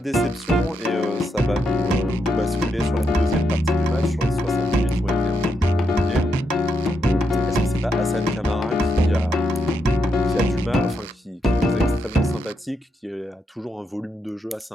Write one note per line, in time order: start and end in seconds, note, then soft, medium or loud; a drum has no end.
0.14 0.27 A#1 medium
0.14 0.26 A#3 medium
0.14 0.26 D4 medium
0.14 0.26 F4 medium
0.14 0.23 F4 medium
0.14 low bongo medium
0.14 high conga medium
0.14 high timbale medium
0.14 long guiro loud
0.14 claves loud
0.49 0.63 A#1 loud
0.49 0.61 A#3 medium
0.49 0.61 D4 loud
0.49 0.61 F4 medium
0.49 0.59 F4 medium
0.49 low bongo medium
0.49 high conga loud
0.49 high timbale loud
0.49 long guiro loud
0.49 claves loud
0.85 1.23 F#3 loud
0.85 1.23 C#4 medium
0.85 1.23 F4 loud
0.85 high bongo medium
0.85 high conga soft
0.85 high timbale loud
0.85 claves medium
1.02 high bongo soft
1.02 high conga soft
1.02 high timbale medium
1.20 high bongo medium
1.20 high conga medium
1.20 low timbale medium
1.20 short guiro medium
1.37 1.87 A#1 loud
1.37 1.57 F#3 medium
1.37 1.57 C#4 medium
1.37 1.57 F4 medium
1.37 high conga soft
1.37 low conga medium
1.37 high timbale medium
1.37 short guiro medium
1.37 claves medium
1.56 high bongo medium
1.56 high conga soft
1.56 low conga medium
1.56 high timbale medium
1.56 long guiro medium
1.66 2.09 F#3 loud
1.66 2.09 C#4 medium
1.66 2.09 F4 loud
1.73 high bongo soft
1.73 high conga soft
1.90 2.74 A#1 medium
1.90 high bongo soft
1.90 low bongo medium
1.90 high conga medium
1.90 high timbale loud
1.90 low timbale medium
1.90 short guiro medium
1.90 claves medium
2.08 high bongo soft
2.08 high conga medium
2.08 short guiro medium
2.26 2.64 G#3 medium
2.26 2.64 D4 medium
2.26 2.64 F4 loud
2.26 high bongo medium
2.26 high conga soft
2.26 high timbale medium
2.26 long guiro medium
2.44 high bongo soft
2.44 high conga soft
2.62 high bongo medium
2.62 high conga medium
2.62 high timbale medium
2.62 low timbale medium
2.62 short guiro medium
2.62 claves medium
2.79 3.12 D2 loud
2.79 2.99 G#3 medium
2.79 2.99 D4 medium
2.79 2.99 F4 medium
2.79 high timbale medium
2.79 short guiro medium
2.97 high bongo medium
2.97 high conga soft
2.97 long guiro medium
3.07 3.50 G#3 medium
3.07 3.50 D4 loud
3.07 3.50 F4 loud
3.14 3.32 D2 medium
3.14 high bongo soft
3.14 high conga soft
3.14 high timbale medium
3.14 claves medium
3.32 4.15 D#2 loud
3.32 high bongo soft
3.32 low bongo medium
3.32 high conga medium
3.32 low timbale medium
3.32 short guiro medium
3.50 high bongo soft
3.50 high conga medium
3.50 high timbale medium
3.50 short guiro medium
3.67 4.05 F#3 loud
3.67 4.06 C#4 medium
3.67 4.05 F4 loud
3.67 high bongo medium
3.67 high timbale loud
3.67 long guiro medium
3.67 claves medium
3.86 high bongo soft
3.86 high timbale medium
4.03 high bongo medium
4.03 high conga loud
4.03 low timbale medium
4.03 short guiro medium
4.21 4.71 A#1 loud
4.21 4.40 F#3 medium
4.21 4.40 C#4 medium
4.21 4.40 F4 medium
4.21 high conga soft
4.21 low conga medium
4.21 high timbale medium
4.21 short guiro medium
4.21 claves medium
4.38 high bongo medium
4.38 high conga soft
4.38 high timbale medium
4.38 long guiro medium
4.47 4.91 F#3 loud
4.47 4.91 C#4 medium
4.47 4.91 F4 loud
4.56 high bongo soft
4.56 high conga soft
4.73 5.56 A#1 medium
4.73 high bongo soft
4.73 low bongo medium
4.73 high conga medium
4.73 high timbale medium
4.73 low timbale medium
4.73 short guiro medium
4.73 claves medium
4.91 high bongo soft
4.91 high conga medium
4.91 short guiro medium
5.08 5.46 G#3 loud
5.08 5.46 D4 medium
5.08 5.46 F4 loud
5.08 high bongo medium
5.08 high conga soft
5.08 high timbale medium
5.08 long guiro medium
5.26 high bongo soft
5.26 high conga soft
5.44 high bongo medium
5.44 high conga loud
5.44 high timbale medium
5.44 low timbale medium
5.44 short guiro medium
5.44 claves medium
5.61 5.95 F2 medium
5.61 5.81 G#3 medium
5.61 5.81 D4 medium
5.61 5.81 F4 medium
5.61 high conga soft
5.61 high timbale medium
5.61 short guiro medium
5.79 high bongo medium
5.79 high conga soft
5.79 long guiro medium
5.88 6.32 G#3 medium
5.88 6.32 D4 medium
5.88 6.32 F4 loud
5.97 6.14 F2 medium
5.97 high bongo soft
5.97 high conga medium
5.97 high timbale medium
5.97 claves medium
6.15 6.98 D#2 medium
6.15 high bongo soft
6.15 low bongo medium
6.15 low conga medium
6.15 low timbale medium
6.15 short guiro medium
6.33 high bongo soft
6.33 low conga medium
6.33 high timbale medium
6.33 short guiro medium
6.50 6.88 F#3 medium
6.50 6.88 C#4 medium
6.50 6.88 F4 loud
6.50 high bongo medium
6.50 high conga soft
6.50 high timbale loud
6.50 long guiro medium
6.50 claves medium
6.68 high bongo soft
6.68 high timbale medium
6.86 high bongo medium
6.86 high conga medium
6.86 low timbale medium
6.86 short guiro medium
7.03 7.53 A#1 medium
7.03 7.23 F#3 medium
7.03 7.23 C#4 medium
7.03 7.23 F4 loud
7.03 high conga soft
7.03 low conga medium
7.03 high timbale medium
7.03 short guiro medium
7.03 claves medium
7.21 high bongo medium
7.21 high timbale medium
7.21 long guiro medium
7.30 7.74 F#3 loud
7.30 7.74 C#4 medium
7.30 7.74 F4 loud
7.39 high bongo soft
7.55 8.38 A#1 medium
7.55 high bongo soft
7.55 low bongo medium
7.55 high conga medium
7.55 high timbale loud
7.55 low timbale medium
7.55 short guiro medium
7.55 claves medium
7.74 high bongo soft
7.74 high conga medium
7.74 short guiro medium
7.92 8.29 G#3 loud
7.92 8.29 D4 medium
7.92 8.29 F4 loud
7.92 high bongo medium
7.92 high timbale medium
7.92 long guiro medium
8.10 high bongo soft
8.10 high conga soft
8.27 high bongo medium
8.27 high conga medium
8.27 high timbale loud
8.27 low timbale medium
8.27 short guiro medium
8.27 claves medium
8.44 8.77 D2 medium
8.44 8.63 G#3 medium
8.44 8.63 D4 medium
8.44 8.63 F4 medium
8.44 high timbale medium
8.44 short guiro medium
8.62 high bongo medium
8.62 high conga soft
8.62 long guiro medium
8.71 9.15 G#3 loud
8.71 9.15 D4 loud
8.71 9.15 F4 loud
8.80 8.96 D2 medium
8.80 high bongo soft
8.80 high conga soft
8.80 high timbale medium
8.80 claves medium
8.97 9.80 D#2 medium
8.97 high bongo soft
8.97 low bongo medium
8.97 high conga medium
8.97 low timbale loud
8.97 short guiro medium
9.15 high bongo soft
9.15 high conga medium
9.15 high timbale medium
9.15 short guiro medium
9.32 9.70 F#3 loud
9.32 9.70 C#4 loud
9.32 9.70 F4 loud
9.32 high bongo medium
9.32 high timbale loud
9.32 long guiro medium
9.32 claves medium
9.50 high bongo soft
9.50 high conga soft
9.50 high timbale medium
9.68 high bongo medium
9.68 high conga loud
9.68 low timbale medium
9.68 short guiro medium
9.85 10.35 A#1 loud
9.85 10.05 F#3 medium
9.85 10.05 C#4 medium
9.85 10.05 F4 loud
9.85 high conga soft
9.85 low conga medium
9.85 high timbale loud
9.85 short guiro medium
9.85 claves medium
10.03 high bongo medium
10.03 high conga soft
10.03 high timbale medium
10.03 long guiro medium
10.13 10.56 F#3 loud
10.13 10.56 C#4 medium
10.13 10.56 F4 loud
10.21 high bongo soft
10.38 10.72 A#1 medium
10.38 high bongo soft
10.38 low bongo medium
10.38 high conga medium
10.38 high timbale loud
10.38 low timbale medium
10.38 short guiro medium
10.38 claves medium
10.57 high bongo soft
10.57 high conga medium
10.57 short guiro medium
10.74 10.88 A#1 loud
10.74 10.86 A#3 medium
10.74 10.86 D4 medium
10.74 10.86 F4 medium
10.74 low bongo loud
10.74 high conga loud
10.74 high timbale loud
10.74 long guiro loud
10.74 claves loud
11.44 11.58 A#1 medium
11.44 11.57 A#3 loud
11.44 11.57 D4 loud
11.44 11.57 F4 loud
11.44 low bongo loud
11.44 high conga loud
11.44 high timbale medium
11.44 long guiro loud
11.44 claves loud
11.62 11.76 A#1 loud
11.62 11.75 A#3 loud
11.62 11.75 D4 loud
11.62 11.75 F4 loud
11.62 low bongo loud
11.62 high conga loud
11.62 high timbale loud
11.62 long guiro loud
11.62 claves loud
11.80 11.93 A#1 loud
11.80 11.92 A#3 loud
11.80 11.92 D4 loud
11.80 11.92 F4 loud
11.80 low bongo loud
11.80 high conga medium
11.80 high timbale loud
11.80 long guiro loud
11.80 claves loud
12.15 12.32 D#2 loud
12.15 12.32 F#3 medium
12.15 12.32 C#4 medium
12.15 12.32 F4 medium
12.15 low bongo loud
12.15 low conga loud
12.15 low timbale loud
12.15 long guiro loud
12.15 claves loud